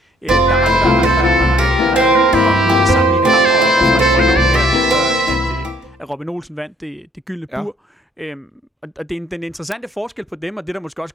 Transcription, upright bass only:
0.28 0.81 F1 medium
0.83 1.36 C2 medium
1.40 1.73 C2 medium
2.33 2.85 G2 medium
2.88 3.21 F2 medium
3.81 4.32 C2 medium
4.36 4.68 C2 medium
5.28 5.79 C2 medium
5.83 6.16 C2 medium

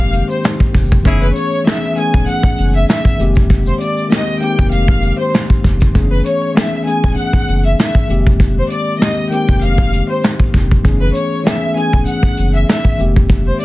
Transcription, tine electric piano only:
0.00 1.07 D#3 medium
0.00 1.07 G#3 medium
0.00 1.07 A#3 medium
0.00 1.07 C4 medium
0.00 1.07 G4 medium
1.03 1.44 E3 medium
1.03 1.45 A3 medium
1.03 1.45 B3 medium
1.03 1.46 C#4 medium
1.03 1.46 G#4 medium
1.64 1.86 E3 medium
1.64 1.86 A3 medium
1.64 1.87 B3 medium
1.64 1.87 C#4 medium
1.64 1.88 G#4 medium
1.96 2.77 E3 medium
1.96 2.77 A3 medium
1.96 2.78 B3 medium
1.96 2.78 C#4 medium
1.96 2.78 G#4 medium
3.18 3.93 D#3 medium
3.18 3.94 G#3 medium
3.18 3.94 A#3 medium
3.18 3.94 C4 medium
3.18 3.95 G4 medium
4.08 4.31 D#3 medium
4.08 4.31 G#3 medium
4.08 4.32 A#3 medium
4.08 4.32 C4 medium
4.08 4.32 G4 medium
4.40 5.22 D#3 medium
4.40 5.22 G#3 medium
4.40 5.22 A#3 medium
4.40 5.23 C4 medium
4.40 5.23 G4 medium
5.92 6.34 E3 medium
5.92 6.35 A3 medium
5.92 6.35 B3 medium
5.92 6.35 C#4 medium
5.92 6.36 G#4 medium
6.53 6.76 E3 medium
6.53 6.76 A3 medium
6.53 6.77 B3 medium
6.53 6.77 C#4 medium
6.53 6.77 G#4 medium
6.85 7.67 E3 medium
6.85 7.67 A3 medium
6.85 7.67 B3 medium
6.85 7.68 C#4 medium
6.85 7.68 G#4 medium
8.07 8.83 D#3 medium
8.07 8.83 G#3 medium
8.07 8.84 A#3 medium
8.07 8.84 C4 medium
8.07 8.85 G4 medium
8.98 9.20 D#3 medium
8.98 9.21 G#3 medium
8.98 9.21 A#3 medium
8.98 9.22 C4 medium
8.98 9.22 G4 medium
9.30 10.11 D#3 medium
9.30 10.12 G#3 medium
9.30 10.12 A#3 medium
9.30 10.13 C4 medium
9.30 10.13 G4 medium
10.82 11.24 E3 medium
10.82 11.24 A3 medium
10.82 11.25 B3 medium
10.82 11.25 C#4 medium
10.82 11.26 G#4 medium
11.43 11.65 E3 medium
11.43 11.66 A3 medium
11.43 11.66 B3 medium
11.43 11.67 C#4 medium
11.43 11.67 G#4 medium
11.75 12.56 E3 medium
11.75 12.57 A3 medium
11.75 12.57 B3 medium
11.75 12.57 C#4 medium
11.75 12.58 G#4 medium
12.97 13.64 D#3 medium
12.97 13.64 G#3 medium
12.97 13.64 A#3 medium
12.97 13.64 C4 medium
12.97 13.64 G4 medium

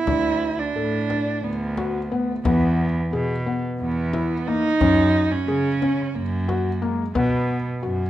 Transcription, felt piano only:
0.07 0.47 D4 medium
0.76 0.95 A4 medium
1.10 1.49 D4 medium
1.78 1.97 F#4 medium
2.12 2.31 B3 medium
2.45 2.84 B3 medium
3.13 3.32 G#4 medium
3.46 3.85 B3 medium
4.13 4.33 E4 medium
4.48 4.67 A#3 medium
4.81 5.20 C#4 medium
5.48 5.67 G#4 medium
5.82 6.20 C#4 medium
6.48 6.68 F#4 medium
6.82 7.01 A#3 medium
7.15 7.54 B3 medium
7.83 8.02 F#4 medium

